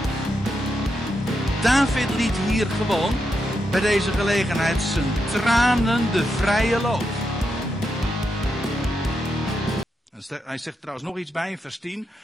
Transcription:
<<
  \new Staff \with { instrumentName = "Distorted electric guitar" } { \clef bass \time 4/4 \key c \minor \tempo 4 = 147 <c, g, c>8 <c, g,>8 <des, aes, des>4 <ees, bes, ees>8 <c, g,>8 <c, g, c>8 <aes, ees aes>8~ | <aes, ees aes>8 <c, g, c>8 <des, aes, des>8 <fis, des fis>8 <c, g,>8 <aes, ees aes>8 <c, g, c>8 <des, aes, des>8 | <c, g, c>8 <c, g,>8 <des, aes, des>4 <ees, bes, ees>8 <c, g,>8 <c, g, c>8 <aes, ees aes>8~ | <aes, ees aes>8 <c, g, c>8 <des, aes, des>8 <fis, des fis>8 <c, g,>8 <aes, ees aes>8 <c, g, c>8 <des, aes, des>8 |
<c, g, c>8 <c, g,>8 <des, aes, des>4 <ees, bes, ees>8 <c, g,>8 <c, g, c>8 <aes, ees aes>8~ | <aes, ees aes>8 <c, g, c>8 <des, aes, des>8 <fis, des fis>8 <ees, bes, ees>4 <c, g, c>4 | }
  \new Staff \with { instrumentName = "Distorted electric guitar" } { \clef bass \time 4/4 \key c \minor <c, g, c>8 <c, g,>8 <des, aes, des>4 <ees, bes, ees>8 <c, g,>8 <c, g, c>8 <aes, ees aes>8~ | <aes, ees aes>8 <c, g, c>8 <des, aes, des>8 <fis, des fis>8 <c, g,>8 <aes, ees aes>8 <c, g, c>8 <des, aes, des>8 | <c, g, c>8 <c, g,>8 <des, aes, des>4 <ees, bes, ees>8 <c, g,>8 <c, g, c>8 <aes, ees aes>8~ | <aes, ees aes>8 <c, g, c>8 <des, aes, des>8 <fis, des fis>8 <c, g,>8 <aes, ees aes>8 <c, g, c>8 <des, aes, des>8 |
<c, g, c>8 <c, g,>8 <des, aes, des>4 <ees, bes, ees>8 <c, g,>8 <c, g, c>8 <aes, ees aes>8~ | <aes, ees aes>8 <c, g, c>8 <des, aes, des>8 <fis, des fis>8 <ees, bes, ees>4 <c, g, c>4 | }
  \new Staff \with { instrumentName = "Picked electric bass" } { \clef bass \time 4/4 \key c \minor c,,8 c,,8 des,,4 ees,,8 c,,8 c,,8 aes,,8~ | aes,,8 c,,8 des,,8 fis,,8 c,,8 aes,,8 c,,8 des,,8 | c,,8 c,,8 des,,4 ees,,8 c,,8 c,,8 aes,,8~ | aes,,8 c,,8 des,,8 fis,,8 c,,8 aes,,8 c,,8 des,,8 |
c,,8 c,,8 des,,4 ees,,8 c,,8 c,,8 aes,,8~ | aes,,8 c,,8 des,,8 fis,,8 ees,,4 c,,4 | }
  \new DrumStaff \with { instrumentName = "Drums" } \drummode { \time 4/4 <cymc bd>8 cymc8 <cymc sn>8 cymc8 <cymc bd>8 cymc8 <cymc sn>8 <cymc bd>8 | <cymc bd>8 <cymc bd>8 <cymc sn>8 <cymc bd>8 <cymc bd>8 cymc8 <cymc sn>8 <cymc bd>8 | <cymc bd>8 cymc8 <cymc sn>8 cymc8 <cymc bd>8 cymc8 <cymc sn>8 <cymc bd>8 | <cymc bd>8 <cymc bd>8 <cymc sn>8 <cymc bd>8 <cymc bd>8 cymc8 <cymc sn>8 <cymc bd>8 |
<cymc bd>8 cymc8 <cymc sn>8 cymc8 <cymc bd>8 cymc8 <cymc sn>8 <cymc bd>8 | <cymc bd>8 <cymc bd>8 <cymc sn>8 <cymc bd>8 <cymc bd>8 cymc8 sn8 sn16 sn16 | }
>>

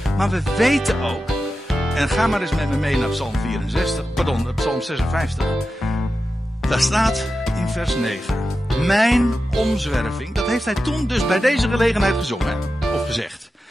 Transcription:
<<
  \new Staff \with { instrumentName = "Clean electric guitar" } { \time 4/4 \key c \major \tempo 4 = 73 r8 <d' g' b'>8 r8 <d' g' b'>8 r8 <d' g' b'>8 r8 <d' g' b'>8 | r8 <e' a' c''>8 r8 <e' a' c''>8 r8 <e' a' c''>8 r4 | r8 <e' g' c''>8 r8 <e' g' c''>8 r8 <e' g' c''>8 r8 <e' g' c''>8 | r8 <f' a' d''>8 r8 <f' a' d''>8 r8 <f' a' d''>8 r8 <f' a' d''>8 | }
  \new Staff \with { instrumentName = "Upright piano" } { \time 4/4 \key c \major r8 <d' g' b'>8 r8 <d' g' b'>8 r8 <d' g' b'>8 r8 <d' g' b'>8 | r8 <e' a' c''>8 r8 <e' a' c''>8 r8 <e' a' c''>8 r4 | r8 e''4 c''8 a'4 g'8 r8 | r2 a'4 c''8 d''8 | }
  \new Staff \with { instrumentName = "Upright piano" } { \clef bass \time 4/4 \key c \major r1 | r1 | <e g c'>8 r4 <e g c'>8 r2 | r4. <f a d'>2~ <f a d'>8 | }
  \new Staff \with { instrumentName = "Horn section" } { \time 4/4 \key c \major r8 <b d' g'>4 r8 <d' f' a'>8 <d' g' b'>4 r8 | r1 | r1 | r1 | }
  \new Staff \with { instrumentName = "Clav" } { \clef bass \time 4/4 \key c \major g,8 r8 f,8 r8 e,8 f,16 r16 g,8 r8 | a,8 r8 f,8 r8 e,8 g,16 r16 a,8 r8 | c8 r8 a,8 r8 g,8 b,16 r16 c8 r8 | d8 r8 b,8 r8 a,8 c16 r16 d8 r8 | }
  \new Staff \with { instrumentName = "Fingered electric bass" } { \clef bass \time 4/4 \key c \major g,,4 f,,8 r8 e,,8 f,,16 r16 g,,4 | a,,4 f,,8 r8 e,,8 g,,16 r16 a,,4 | c,4 a,,8 r8 g,,8 b,,16 r16 c,4 | d,4 b,,8 r8 a,,8 c,16 r16 d,4 | }
  \new DrumStaff \with { instrumentName = "Drums" } \drummode { \time 4/4 <hh bd>8 <hh bd>16 hh16 <hh bd ss>16 hh16 <hho bd>8 <hh bd>16 hh16 <hh bd ss>16 hh16 <hh bd ss>16 hh16 <hho bd>8 | <hh bd>8 <hho bd>16 hh16 <hh bd ss>16 hh16 <hh bd>8 <hh bd>16 hh16 <hh bd>16 hh16 r4 | <hh bd>8 <hh bd>16 hh16 <hh bd ss>16 hh16 <hho bd>8 <hh bd>16 hh16 <hh bd ss>16 hh16 <hh bd ss>16 hh16 <hho bd>8 | <hh bd>8 <hh bd>16 hh16 <hh bd ss>16 hh16 <hho bd>8 <hh bd>16 hh16 <hh bd>16 hh16 <hh bd ss>16 hh16 <hho bd>8 | }
>>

